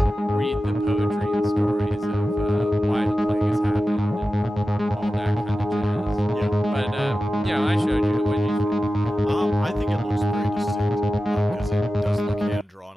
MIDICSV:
0, 0, Header, 1, 4, 480
1, 0, Start_track
1, 0, Tempo, 461538
1, 58, Time_signature, 4, 2, 24, 8
1, 13115, End_track
2, 0, Start_track
2, 0, Title_t, "Ambient pad"
2, 0, Program_c, 0, 92
2, 0, Note_on_c, 0, 63, 96
2, 0, Note_on_c, 0, 68, 82
2, 0, Note_on_c, 0, 80, 96
2, 0, Note_on_c, 0, 87, 90
2, 13115, Note_off_c, 0, 63, 0
2, 13115, Note_off_c, 0, 68, 0
2, 13115, Note_off_c, 0, 80, 0
2, 13115, Note_off_c, 0, 87, 0
2, 13115, End_track
3, 0, Start_track
3, 0, Title_t, "Synth drone"
3, 0, Program_c, 1, 95
3, 57, Note_on_c, 1, 44, 76
3, 57, Note_on_c, 1, 56, 74
3, 13115, Note_off_c, 1, 44, 0
3, 13115, Note_off_c, 1, 56, 0
3, 13115, End_track
4, 0, Start_track
4, 0, Title_t, "Acid bass"
4, 0, Program_c, 2, 38
4, 58, Note_on_c, 2, 44, 98
4, 100, Note_off_c, 2, 44, 0
4, 185, Note_on_c, 2, 56, 76
4, 278, Note_off_c, 2, 56, 0
4, 299, Note_on_c, 2, 44, 92
4, 425, Note_on_c, 2, 56, 101
4, 440, Note_off_c, 2, 44, 0
4, 487, Note_off_c, 2, 56, 0
4, 539, Note_on_c, 2, 32, 79
4, 608, Note_off_c, 2, 32, 0
4, 665, Note_on_c, 2, 44, 92
4, 759, Note_off_c, 2, 44, 0
4, 779, Note_on_c, 2, 46, 75
4, 820, Note_off_c, 2, 46, 0
4, 905, Note_on_c, 2, 44, 104
4, 967, Note_off_c, 2, 44, 0
4, 1019, Note_on_c, 2, 44, 99
4, 1123, Note_off_c, 2, 44, 0
4, 1146, Note_on_c, 2, 56, 72
4, 1239, Note_off_c, 2, 56, 0
4, 1259, Note_on_c, 2, 44, 99
4, 1300, Note_off_c, 2, 44, 0
4, 1386, Note_on_c, 2, 56, 93
4, 1448, Note_off_c, 2, 56, 0
4, 1499, Note_on_c, 2, 44, 79
4, 1541, Note_off_c, 2, 44, 0
4, 1626, Note_on_c, 2, 44, 101
4, 1719, Note_off_c, 2, 44, 0
4, 1739, Note_on_c, 2, 46, 77
4, 1780, Note_off_c, 2, 46, 0
4, 1866, Note_on_c, 2, 44, 95
4, 1928, Note_off_c, 2, 44, 0
4, 1979, Note_on_c, 2, 44, 102
4, 2020, Note_off_c, 2, 44, 0
4, 2105, Note_on_c, 2, 56, 74
4, 2199, Note_off_c, 2, 56, 0
4, 2219, Note_on_c, 2, 44, 96
4, 2345, Note_on_c, 2, 56, 99
4, 2360, Note_off_c, 2, 44, 0
4, 2407, Note_off_c, 2, 56, 0
4, 2458, Note_on_c, 2, 32, 85
4, 2528, Note_off_c, 2, 32, 0
4, 2584, Note_on_c, 2, 44, 96
4, 2678, Note_off_c, 2, 44, 0
4, 2698, Note_on_c, 2, 46, 79
4, 2740, Note_off_c, 2, 46, 0
4, 2825, Note_on_c, 2, 44, 103
4, 2887, Note_off_c, 2, 44, 0
4, 2938, Note_on_c, 2, 44, 99
4, 3042, Note_off_c, 2, 44, 0
4, 3065, Note_on_c, 2, 56, 77
4, 3158, Note_off_c, 2, 56, 0
4, 3178, Note_on_c, 2, 44, 97
4, 3220, Note_off_c, 2, 44, 0
4, 3305, Note_on_c, 2, 56, 97
4, 3367, Note_off_c, 2, 56, 0
4, 3418, Note_on_c, 2, 44, 82
4, 3460, Note_off_c, 2, 44, 0
4, 3544, Note_on_c, 2, 44, 104
4, 3638, Note_off_c, 2, 44, 0
4, 3657, Note_on_c, 2, 46, 77
4, 3700, Note_off_c, 2, 46, 0
4, 3784, Note_on_c, 2, 44, 95
4, 3847, Note_off_c, 2, 44, 0
4, 3898, Note_on_c, 2, 44, 94
4, 3940, Note_off_c, 2, 44, 0
4, 4025, Note_on_c, 2, 56, 75
4, 4119, Note_off_c, 2, 56, 0
4, 4138, Note_on_c, 2, 44, 99
4, 4265, Note_on_c, 2, 56, 103
4, 4280, Note_off_c, 2, 44, 0
4, 4327, Note_off_c, 2, 56, 0
4, 4379, Note_on_c, 2, 32, 82
4, 4448, Note_off_c, 2, 32, 0
4, 4503, Note_on_c, 2, 44, 96
4, 4598, Note_off_c, 2, 44, 0
4, 4618, Note_on_c, 2, 46, 75
4, 4660, Note_off_c, 2, 46, 0
4, 4745, Note_on_c, 2, 44, 104
4, 4807, Note_off_c, 2, 44, 0
4, 4858, Note_on_c, 2, 44, 102
4, 4963, Note_off_c, 2, 44, 0
4, 4985, Note_on_c, 2, 56, 79
4, 5078, Note_off_c, 2, 56, 0
4, 5099, Note_on_c, 2, 44, 99
4, 5140, Note_off_c, 2, 44, 0
4, 5224, Note_on_c, 2, 56, 91
4, 5287, Note_off_c, 2, 56, 0
4, 5339, Note_on_c, 2, 44, 82
4, 5380, Note_off_c, 2, 44, 0
4, 5465, Note_on_c, 2, 44, 100
4, 5559, Note_off_c, 2, 44, 0
4, 5579, Note_on_c, 2, 46, 77
4, 5620, Note_off_c, 2, 46, 0
4, 5706, Note_on_c, 2, 44, 96
4, 5768, Note_off_c, 2, 44, 0
4, 5819, Note_on_c, 2, 44, 99
4, 5860, Note_off_c, 2, 44, 0
4, 5946, Note_on_c, 2, 56, 77
4, 6039, Note_off_c, 2, 56, 0
4, 6059, Note_on_c, 2, 44, 96
4, 6186, Note_on_c, 2, 56, 104
4, 6202, Note_off_c, 2, 44, 0
4, 6248, Note_off_c, 2, 56, 0
4, 6299, Note_on_c, 2, 32, 80
4, 6368, Note_off_c, 2, 32, 0
4, 6425, Note_on_c, 2, 44, 99
4, 6519, Note_off_c, 2, 44, 0
4, 6538, Note_on_c, 2, 46, 80
4, 6580, Note_off_c, 2, 46, 0
4, 6664, Note_on_c, 2, 44, 98
4, 6727, Note_off_c, 2, 44, 0
4, 6777, Note_on_c, 2, 44, 99
4, 6882, Note_off_c, 2, 44, 0
4, 6905, Note_on_c, 2, 56, 74
4, 6999, Note_off_c, 2, 56, 0
4, 7018, Note_on_c, 2, 44, 74
4, 7088, Note_off_c, 2, 44, 0
4, 7144, Note_on_c, 2, 44, 74
4, 7182, Note_off_c, 2, 44, 0
4, 7257, Note_on_c, 2, 49, 82
4, 7384, Note_on_c, 2, 42, 78
4, 7399, Note_off_c, 2, 49, 0
4, 7447, Note_off_c, 2, 42, 0
4, 7497, Note_on_c, 2, 44, 78
4, 7567, Note_off_c, 2, 44, 0
4, 7624, Note_on_c, 2, 56, 69
4, 7718, Note_off_c, 2, 56, 0
4, 7739, Note_on_c, 2, 44, 97
4, 7780, Note_off_c, 2, 44, 0
4, 7865, Note_on_c, 2, 56, 76
4, 7958, Note_off_c, 2, 56, 0
4, 7978, Note_on_c, 2, 44, 95
4, 8104, Note_on_c, 2, 56, 102
4, 8120, Note_off_c, 2, 44, 0
4, 8167, Note_off_c, 2, 56, 0
4, 8217, Note_on_c, 2, 32, 84
4, 8287, Note_off_c, 2, 32, 0
4, 8344, Note_on_c, 2, 44, 96
4, 8438, Note_off_c, 2, 44, 0
4, 8458, Note_on_c, 2, 46, 76
4, 8500, Note_off_c, 2, 46, 0
4, 8584, Note_on_c, 2, 44, 103
4, 8647, Note_off_c, 2, 44, 0
4, 8698, Note_on_c, 2, 44, 101
4, 8802, Note_off_c, 2, 44, 0
4, 8824, Note_on_c, 2, 56, 75
4, 8918, Note_off_c, 2, 56, 0
4, 8937, Note_on_c, 2, 44, 99
4, 8980, Note_off_c, 2, 44, 0
4, 9065, Note_on_c, 2, 56, 97
4, 9127, Note_off_c, 2, 56, 0
4, 9178, Note_on_c, 2, 44, 86
4, 9220, Note_off_c, 2, 44, 0
4, 9305, Note_on_c, 2, 44, 100
4, 9398, Note_off_c, 2, 44, 0
4, 9418, Note_on_c, 2, 46, 78
4, 9460, Note_off_c, 2, 46, 0
4, 9545, Note_on_c, 2, 44, 101
4, 9607, Note_off_c, 2, 44, 0
4, 9659, Note_on_c, 2, 44, 98
4, 9700, Note_off_c, 2, 44, 0
4, 9786, Note_on_c, 2, 56, 76
4, 9879, Note_off_c, 2, 56, 0
4, 9899, Note_on_c, 2, 44, 97
4, 10025, Note_on_c, 2, 56, 102
4, 10040, Note_off_c, 2, 44, 0
4, 10087, Note_off_c, 2, 56, 0
4, 10139, Note_on_c, 2, 32, 82
4, 10208, Note_off_c, 2, 32, 0
4, 10266, Note_on_c, 2, 44, 100
4, 10359, Note_off_c, 2, 44, 0
4, 10380, Note_on_c, 2, 46, 76
4, 10420, Note_off_c, 2, 46, 0
4, 10506, Note_on_c, 2, 44, 100
4, 10568, Note_off_c, 2, 44, 0
4, 10619, Note_on_c, 2, 44, 100
4, 10723, Note_off_c, 2, 44, 0
4, 10745, Note_on_c, 2, 56, 74
4, 10839, Note_off_c, 2, 56, 0
4, 10858, Note_on_c, 2, 44, 95
4, 10900, Note_off_c, 2, 44, 0
4, 10986, Note_on_c, 2, 56, 99
4, 11048, Note_off_c, 2, 56, 0
4, 11098, Note_on_c, 2, 44, 82
4, 11140, Note_off_c, 2, 44, 0
4, 11224, Note_on_c, 2, 44, 103
4, 11318, Note_off_c, 2, 44, 0
4, 11339, Note_on_c, 2, 46, 78
4, 11380, Note_off_c, 2, 46, 0
4, 11465, Note_on_c, 2, 44, 93
4, 11527, Note_off_c, 2, 44, 0
4, 11579, Note_on_c, 2, 44, 96
4, 11620, Note_off_c, 2, 44, 0
4, 11704, Note_on_c, 2, 56, 78
4, 11798, Note_off_c, 2, 56, 0
4, 11818, Note_on_c, 2, 44, 96
4, 11944, Note_on_c, 2, 56, 104
4, 11960, Note_off_c, 2, 44, 0
4, 12007, Note_off_c, 2, 56, 0
4, 12058, Note_on_c, 2, 32, 81
4, 12128, Note_off_c, 2, 32, 0
4, 12184, Note_on_c, 2, 44, 99
4, 12278, Note_off_c, 2, 44, 0
4, 12298, Note_on_c, 2, 46, 78
4, 12340, Note_off_c, 2, 46, 0
4, 12424, Note_on_c, 2, 44, 104
4, 12487, Note_off_c, 2, 44, 0
4, 12538, Note_on_c, 2, 44, 100
4, 12643, Note_off_c, 2, 44, 0
4, 12666, Note_on_c, 2, 56, 77
4, 12759, Note_off_c, 2, 56, 0
4, 12779, Note_on_c, 2, 44, 99
4, 12820, Note_off_c, 2, 44, 0
4, 12905, Note_on_c, 2, 56, 97
4, 12967, Note_off_c, 2, 56, 0
4, 13019, Note_on_c, 2, 44, 82
4, 13060, Note_off_c, 2, 44, 0
4, 13115, End_track
0, 0, End_of_file